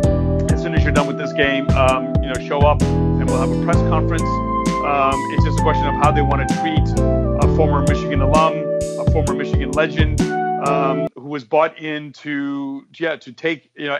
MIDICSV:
0, 0, Header, 1, 7, 480
1, 0, Start_track
1, 0, Tempo, 923077
1, 20, Time_signature, 4, 2, 24, 8
1, 5758, End_track
2, 0, Start_track
2, 0, Title_t, "Soft synth lead"
2, 0, Program_c, 0, 80
2, 0, Note_on_c, 0, 74, 104
2, 235, Note_on_c, 0, 75, 65
2, 243, Note_off_c, 0, 74, 0
2, 266, Note_on_c, 0, 76, 103
2, 273, Note_off_c, 0, 75, 0
2, 1703, Note_off_c, 0, 76, 0
2, 2182, Note_on_c, 0, 84, 127
2, 2665, Note_on_c, 0, 83, 113
2, 2672, Note_off_c, 0, 84, 0
2, 2902, Note_off_c, 0, 83, 0
2, 2905, Note_on_c, 0, 81, 108
2, 3145, Note_on_c, 0, 79, 111
2, 3153, Note_off_c, 0, 81, 0
2, 3599, Note_on_c, 0, 78, 69
2, 3606, Note_off_c, 0, 79, 0
2, 3625, Note_on_c, 0, 76, 98
2, 3633, Note_off_c, 0, 78, 0
2, 3765, Note_on_c, 0, 74, 112
2, 3773, Note_off_c, 0, 76, 0
2, 5202, Note_off_c, 0, 74, 0
2, 5305, Note_on_c, 0, 78, 99
2, 5526, Note_off_c, 0, 78, 0
2, 5547, Note_on_c, 0, 76, 93
2, 5758, Note_off_c, 0, 76, 0
2, 5758, End_track
3, 0, Start_track
3, 0, Title_t, "FM electric piano"
3, 0, Program_c, 1, 5
3, 0, Control_c, 1, 64, 127
3, 19, Note_on_c, 1, 52, 79
3, 22, Note_on_c, 1, 59, 69
3, 24, Note_on_c, 1, 62, 73
3, 25, Control_c, 1, 64, 0
3, 27, Note_on_c, 1, 67, 86
3, 119, Control_c, 1, 64, 127
3, 890, Note_off_c, 1, 52, 0
3, 891, Note_off_c, 1, 59, 0
3, 893, Note_off_c, 1, 62, 0
3, 894, Note_off_c, 1, 67, 0
3, 1460, Note_on_c, 1, 52, 94
3, 1461, Note_on_c, 1, 59, 90
3, 1465, Note_on_c, 1, 62, 89
3, 1466, Control_c, 1, 64, 0
3, 1467, Note_on_c, 1, 68, 102
3, 1561, Control_c, 1, 64, 127
3, 1677, Note_off_c, 1, 52, 0
3, 1678, Note_off_c, 1, 59, 0
3, 1680, Note_off_c, 1, 62, 0
3, 1681, Note_off_c, 1, 68, 0
3, 1699, Note_on_c, 1, 52, 92
3, 1702, Note_on_c, 1, 59, 83
3, 1704, Note_on_c, 1, 62, 85
3, 1707, Note_on_c, 1, 71, 98
3, 1917, Note_off_c, 1, 52, 0
3, 1918, Note_off_c, 1, 59, 0
3, 1919, Note_off_c, 1, 62, 0
3, 1921, Note_off_c, 1, 71, 0
3, 1941, Note_on_c, 1, 57, 96
3, 1943, Note_on_c, 1, 64, 84
3, 1945, Control_c, 1, 64, 0
3, 1946, Note_on_c, 1, 67, 81
3, 1949, Note_on_c, 1, 72, 104
3, 2051, Control_c, 1, 64, 127
3, 2811, Note_off_c, 1, 57, 0
3, 2812, Note_off_c, 1, 64, 0
3, 2814, Note_off_c, 1, 67, 0
3, 2815, Note_off_c, 1, 72, 0
3, 3620, Note_on_c, 1, 57, 75
3, 3623, Note_on_c, 1, 64, 70
3, 3625, Note_on_c, 1, 67, 68
3, 3628, Note_on_c, 1, 72, 80
3, 3837, Note_off_c, 1, 57, 0
3, 3839, Note_off_c, 1, 64, 0
3, 3840, Note_off_c, 1, 67, 0
3, 3841, Note_off_c, 1, 72, 0
3, 3858, Note_on_c, 1, 52, 80
3, 3860, Note_on_c, 1, 62, 71
3, 3863, Note_on_c, 1, 66, 70
3, 3865, Note_on_c, 1, 69, 84
3, 3866, Control_c, 1, 64, 0
3, 3964, Control_c, 1, 64, 127
3, 4730, Note_off_c, 1, 52, 0
3, 4730, Note_off_c, 1, 62, 0
3, 4732, Note_off_c, 1, 66, 0
3, 4733, Note_off_c, 1, 69, 0
3, 5540, Note_on_c, 1, 52, 75
3, 5543, Note_on_c, 1, 62, 73
3, 5545, Note_on_c, 1, 66, 69
3, 5547, Note_on_c, 1, 69, 84
3, 5757, Note_off_c, 1, 52, 0
3, 5758, Note_off_c, 1, 62, 0
3, 5758, Note_off_c, 1, 66, 0
3, 5758, Note_off_c, 1, 69, 0
3, 5758, End_track
4, 0, Start_track
4, 0, Title_t, "Nylon-string guitar"
4, 0, Program_c, 2, 24
4, 0, Note_on_c, 2, 63, 60
4, 18, Note_on_c, 2, 52, 88
4, 22, Note_on_c, 2, 67, 72
4, 75, Note_off_c, 2, 63, 0
4, 258, Note_off_c, 2, 67, 0
4, 258, Note_on_c, 2, 59, 65
4, 261, Note_on_c, 2, 62, 63
4, 264, Note_on_c, 2, 67, 69
4, 972, Note_off_c, 2, 59, 0
4, 976, Note_off_c, 2, 62, 0
4, 979, Note_off_c, 2, 67, 0
4, 979, Note_on_c, 2, 59, 63
4, 982, Note_on_c, 2, 62, 63
4, 985, Note_on_c, 2, 67, 72
4, 1456, Note_off_c, 2, 52, 0
4, 1459, Note_on_c, 2, 52, 85
4, 1515, Note_off_c, 2, 59, 0
4, 1516, Note_off_c, 2, 62, 0
4, 1518, Note_off_c, 2, 67, 0
4, 1698, Note_on_c, 2, 60, 62
4, 1837, Note_off_c, 2, 60, 0
4, 1837, Note_on_c, 2, 62, 52
4, 1937, Note_on_c, 2, 45, 83
4, 1939, Note_off_c, 2, 62, 0
4, 1941, Note_on_c, 2, 64, 72
4, 2175, Note_off_c, 2, 52, 0
4, 2178, Note_on_c, 2, 55, 66
4, 2181, Note_on_c, 2, 60, 66
4, 2182, Note_off_c, 2, 64, 0
4, 2184, Note_on_c, 2, 64, 69
4, 2892, Note_off_c, 2, 55, 0
4, 2896, Note_off_c, 2, 60, 0
4, 2899, Note_on_c, 2, 55, 61
4, 2902, Note_on_c, 2, 60, 64
4, 2903, Note_off_c, 2, 64, 0
4, 2905, Note_on_c, 2, 64, 68
4, 3374, Note_off_c, 2, 55, 0
4, 3376, Note_off_c, 2, 60, 0
4, 3380, Note_on_c, 2, 55, 61
4, 3382, Note_on_c, 2, 60, 65
4, 3383, Note_off_c, 2, 64, 0
4, 3385, Note_on_c, 2, 64, 67
4, 3615, Note_off_c, 2, 60, 0
4, 3621, Note_on_c, 2, 60, 64
4, 3858, Note_off_c, 2, 55, 0
4, 3859, Note_off_c, 2, 45, 0
4, 3860, Note_on_c, 2, 52, 87
4, 3864, Note_on_c, 2, 66, 74
4, 3916, Note_off_c, 2, 60, 0
4, 4100, Note_on_c, 2, 57, 65
4, 4101, Note_off_c, 2, 64, 0
4, 4103, Note_on_c, 2, 62, 64
4, 4104, Note_off_c, 2, 66, 0
4, 4106, Note_on_c, 2, 66, 72
4, 4817, Note_off_c, 2, 57, 0
4, 4819, Note_on_c, 2, 57, 66
4, 4820, Note_off_c, 2, 62, 0
4, 4822, Note_on_c, 2, 62, 67
4, 4823, Note_off_c, 2, 66, 0
4, 4825, Note_on_c, 2, 66, 71
4, 5297, Note_off_c, 2, 57, 0
4, 5299, Note_on_c, 2, 57, 68
4, 5300, Note_off_c, 2, 62, 0
4, 5302, Note_on_c, 2, 62, 65
4, 5304, Note_off_c, 2, 66, 0
4, 5306, Note_on_c, 2, 66, 73
4, 5536, Note_off_c, 2, 62, 0
4, 5538, Note_on_c, 2, 62, 61
4, 5758, Note_off_c, 2, 52, 0
4, 5758, Note_off_c, 2, 57, 0
4, 5758, Note_off_c, 2, 62, 0
4, 5758, Note_off_c, 2, 66, 0
4, 5758, End_track
5, 0, Start_track
5, 0, Title_t, "Fingered electric bass"
5, 0, Program_c, 3, 33
5, 22, Note_on_c, 3, 28, 105
5, 224, Note_off_c, 3, 28, 0
5, 401, Note_on_c, 3, 28, 90
5, 485, Note_off_c, 3, 28, 0
5, 880, Note_on_c, 3, 28, 86
5, 965, Note_off_c, 3, 28, 0
5, 1358, Note_on_c, 3, 30, 90
5, 1443, Note_off_c, 3, 30, 0
5, 1462, Note_on_c, 3, 28, 105
5, 1867, Note_off_c, 3, 28, 0
5, 1941, Note_on_c, 3, 33, 101
5, 2640, Note_off_c, 3, 33, 0
5, 2800, Note_on_c, 3, 33, 96
5, 3088, Note_off_c, 3, 33, 0
5, 3140, Note_on_c, 3, 36, 91
5, 3343, Note_off_c, 3, 36, 0
5, 3521, Note_on_c, 3, 33, 84
5, 3605, Note_off_c, 3, 33, 0
5, 3623, Note_on_c, 3, 35, 92
5, 3824, Note_off_c, 3, 35, 0
5, 3861, Note_on_c, 3, 28, 111
5, 4063, Note_off_c, 3, 28, 0
5, 4241, Note_on_c, 3, 30, 97
5, 4325, Note_off_c, 3, 30, 0
5, 4720, Note_on_c, 3, 28, 93
5, 4805, Note_off_c, 3, 28, 0
5, 5198, Note_on_c, 3, 28, 83
5, 5283, Note_off_c, 3, 28, 0
5, 5758, End_track
6, 0, Start_track
6, 0, Title_t, "Muted fingered electric bass strokes"
6, 743, Note_on_c, 9, 29, 50
6, 795, Note_off_c, 9, 29, 0
6, 1223, Note_on_c, 9, 29, 48
6, 1275, Note_off_c, 9, 29, 0
6, 2664, Note_on_c, 9, 29, 48
6, 2716, Note_off_c, 9, 29, 0
6, 4582, Note_on_c, 9, 29, 50
6, 4634, Note_off_c, 9, 29, 0
6, 5062, Note_on_c, 9, 29, 48
6, 5114, Note_off_c, 9, 29, 0
6, 5758, End_track
7, 0, Start_track
7, 0, Title_t, "Drums"
7, 17, Note_on_c, 9, 42, 58
7, 19, Note_on_c, 9, 36, 111
7, 69, Note_off_c, 9, 42, 0
7, 71, Note_off_c, 9, 36, 0
7, 254, Note_on_c, 9, 42, 89
7, 258, Note_on_c, 9, 36, 109
7, 306, Note_off_c, 9, 42, 0
7, 310, Note_off_c, 9, 36, 0
7, 400, Note_on_c, 9, 36, 95
7, 452, Note_off_c, 9, 36, 0
7, 498, Note_on_c, 9, 42, 68
7, 503, Note_on_c, 9, 38, 102
7, 550, Note_off_c, 9, 42, 0
7, 555, Note_off_c, 9, 38, 0
7, 878, Note_on_c, 9, 36, 90
7, 882, Note_on_c, 9, 37, 68
7, 882, Note_on_c, 9, 38, 68
7, 930, Note_off_c, 9, 36, 0
7, 934, Note_off_c, 9, 37, 0
7, 934, Note_off_c, 9, 38, 0
7, 980, Note_on_c, 9, 42, 87
7, 1032, Note_off_c, 9, 42, 0
7, 1118, Note_on_c, 9, 36, 89
7, 1170, Note_off_c, 9, 36, 0
7, 1221, Note_on_c, 9, 42, 62
7, 1273, Note_off_c, 9, 42, 0
7, 1357, Note_on_c, 9, 36, 90
7, 1362, Note_on_c, 9, 37, 87
7, 1409, Note_off_c, 9, 36, 0
7, 1414, Note_off_c, 9, 37, 0
7, 1455, Note_on_c, 9, 42, 65
7, 1463, Note_on_c, 9, 38, 106
7, 1507, Note_off_c, 9, 42, 0
7, 1515, Note_off_c, 9, 38, 0
7, 1707, Note_on_c, 9, 46, 71
7, 1759, Note_off_c, 9, 46, 0
7, 1940, Note_on_c, 9, 36, 109
7, 1940, Note_on_c, 9, 42, 57
7, 1992, Note_off_c, 9, 36, 0
7, 1992, Note_off_c, 9, 42, 0
7, 2176, Note_on_c, 9, 42, 89
7, 2228, Note_off_c, 9, 42, 0
7, 2422, Note_on_c, 9, 42, 65
7, 2426, Note_on_c, 9, 38, 99
7, 2474, Note_off_c, 9, 42, 0
7, 2478, Note_off_c, 9, 38, 0
7, 2662, Note_on_c, 9, 46, 55
7, 2714, Note_off_c, 9, 46, 0
7, 2799, Note_on_c, 9, 36, 94
7, 2851, Note_off_c, 9, 36, 0
7, 2900, Note_on_c, 9, 42, 84
7, 2952, Note_off_c, 9, 42, 0
7, 3139, Note_on_c, 9, 36, 94
7, 3140, Note_on_c, 9, 42, 61
7, 3191, Note_off_c, 9, 36, 0
7, 3192, Note_off_c, 9, 42, 0
7, 3282, Note_on_c, 9, 37, 83
7, 3334, Note_off_c, 9, 37, 0
7, 3373, Note_on_c, 9, 42, 69
7, 3382, Note_on_c, 9, 38, 107
7, 3425, Note_off_c, 9, 42, 0
7, 3434, Note_off_c, 9, 38, 0
7, 3519, Note_on_c, 9, 36, 82
7, 3571, Note_off_c, 9, 36, 0
7, 3624, Note_on_c, 9, 42, 65
7, 3676, Note_off_c, 9, 42, 0
7, 3857, Note_on_c, 9, 42, 59
7, 3860, Note_on_c, 9, 36, 107
7, 3909, Note_off_c, 9, 42, 0
7, 3912, Note_off_c, 9, 36, 0
7, 4093, Note_on_c, 9, 42, 85
7, 4098, Note_on_c, 9, 36, 102
7, 4145, Note_off_c, 9, 42, 0
7, 4150, Note_off_c, 9, 36, 0
7, 4339, Note_on_c, 9, 42, 68
7, 4344, Note_on_c, 9, 38, 101
7, 4391, Note_off_c, 9, 42, 0
7, 4396, Note_off_c, 9, 38, 0
7, 4580, Note_on_c, 9, 46, 57
7, 4632, Note_off_c, 9, 46, 0
7, 4718, Note_on_c, 9, 36, 96
7, 4770, Note_off_c, 9, 36, 0
7, 4821, Note_on_c, 9, 42, 88
7, 4873, Note_off_c, 9, 42, 0
7, 4958, Note_on_c, 9, 36, 96
7, 5010, Note_off_c, 9, 36, 0
7, 5060, Note_on_c, 9, 42, 61
7, 5112, Note_off_c, 9, 42, 0
7, 5196, Note_on_c, 9, 36, 94
7, 5202, Note_on_c, 9, 37, 80
7, 5248, Note_off_c, 9, 36, 0
7, 5254, Note_off_c, 9, 37, 0
7, 5294, Note_on_c, 9, 42, 69
7, 5302, Note_on_c, 9, 38, 116
7, 5346, Note_off_c, 9, 42, 0
7, 5354, Note_off_c, 9, 38, 0
7, 5544, Note_on_c, 9, 42, 66
7, 5596, Note_off_c, 9, 42, 0
7, 5758, End_track
0, 0, End_of_file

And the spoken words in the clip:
as soon as you're done with this game, um, you know, show up and we'll have a press conference. Um, it's just a question of how they want to treat a former Michigan alum, a former Michigan legend, um, who was bought in to yeah to take you know.